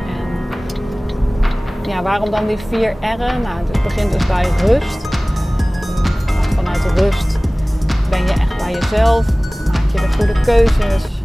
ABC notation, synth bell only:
X:1
M:4/4
L:1/16
Q:"Swing 16ths" 1/4=130
K:Fm
V:1 name="Synth bell"
z16 | z16 | z8 z3 e' e' z e' z | a' a' e' e' f' f' z8 z2 |
z8 z3 _g' g' z g' z | z _g' g' z4 z a' a' z6 |]